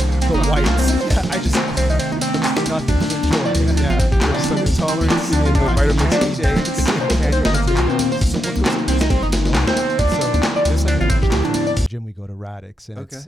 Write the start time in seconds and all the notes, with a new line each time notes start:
Already playing: C3 D#3 A#3 D4
0.00 C2, ride
0.12 tambourine
0.21 C4, ride, tambourine
0.33 G1 D#4, tambourine, high conga
0.43 A#3, ride, tambourine
0.56 F4, tambourine
0.66 C2, snare, clap, ride, tambourine
0.78 C4, ride, tambourine
0.87 A3 C4, ride, tambourine, high conga
1.01 C5, tambourine
1.10 C2, kick, open hi-hat, tambourine
1.23 snare, tambourine, low conga
1.32 A#3, ride, tambourine
1.45 C2, tambourine, high conga
1.55 C4, snare, clap, ride, tambourine
1.68 tambourine
1.77 C2 C4, ride, tambourine
1.90 D#4, tambourine
1.99 C4, ride, tambourine
2.12 D#4, tambourine, high conga
2.21 C4, ride, tambourine
2.34 C4, snare, tambourine
2.44 C4, clap, ride, tambourine
2.56 G4, snare, tambourine
2.66 ride, tambourine, high conga
2.79 tambourine
2.88 D2 D3 F3 C4 D4 E4, kick, ride, tambourine
3.00 snare, tambourine, low conga
3.10 ride, tambourine
3.23 D2, ride, tambourine, high conga
3.32 snare, clap, ride, tambourine
3.45 D5, tambourine
3.55 D2, ride, tambourine
3.68 tambourine
3.77 D4, ride, tambourine
3.90 A1 F4, tambourine, high conga
3.99 C4, kick, ride, tambourine
4.12 G4, kick, tambourine
4.21 D2, snare, clap, ride, tambourine
4.34 D4, ride, tambourine
4.44 D4, ride, tambourine, high conga
4.56 D5, tambourine
4.66 D2, kick, open hi-hat, tambourine
4.78 snare, tambourine, low conga
4.88 C4, ride, tambourine
5.01 D2, tambourine, high conga
5.10 D4, snare, clap, ride, tambourine
5.23 tambourine
5.33 D2 D4, ride, tambourine
5.45 F4, tambourine
5.55 D4, kick, ride, tambourine
5.67 A1 F4, tambourine, high conga
5.77 kick, ride, tambourine
5.90 snare, tambourine
5.99 D2, clap, ride, tambourine
6.12 D4, snare, tambourine
6.21 C3 D#3 A#3 D4, snare, ride, tambourine, high conga
6.34 tambourine
6.43 C2 C4, kick, ride, tambourine
6.56 snare, tambourine, low conga
6.65 ride, tambourine
6.78 C2, ride, tambourine, high conga
6.87 snare, clap, ride, tambourine
7.00 C5, tambourine
7.10 C2, snare, ride, tambourine
7.22 ride, tambourine
7.32 C4, ride, tambourine
7.45 G1 D#4, snare, ride, tambourine, high conga
7.54 A#3, ride, tambourine
7.67 F4, ride, tambourine
7.77 C2, clap, ride, tambourine
7.89 C4, tambourine
7.99 C4 D#4, ride, tambourine, high conga
8.12 C5, tambourine
8.21 C2, kick, open hi-hat, tambourine
8.34 snare, tambourine, low conga
8.44 A#3, ride, tambourine
8.56 C2, tambourine, high conga
8.66 C4, snare, clap, ride, tambourine
8.79 tambourine
8.88 C2 C4, ride, tambourine
9.01 D#4, snare, ride, tambourine
9.10 C4, kick, ride, tambourine
9.23 G1 D#4, tambourine, high conga
9.32 snare, ride, tambourine
9.45 snare, tambourine
9.54 C2, snare, clap, ride, tambourine
9.67 C4, snare, tambourine
9.76 ride, tambourine, high conga
9.90 tambourine
9.99 D2 D3 F3 C4 D4 E4, kick, ride, tambourine
10.12 snare, tambourine, low conga
10.21 ride, tambourine
10.34 D2, ride, tambourine, high conga
10.43 snare, clap, ride, tambourine
10.56 D5, tambourine
10.65 D2, ride, tambourine
10.78 tambourine
10.88 D4, ride, tambourine
11.00 A1 F4, tambourine, high conga
11.10 C4, kick, ride, tambourine
11.22 G4, kick, tambourine
11.32 D2, snare, clap, ride, tambourine
11.45 D4, ride, tambourine
11.54 D4, ride, tambourine, high conga
11.67 D5, tambourine
11.76 D2, kick, open hi-hat, tambourine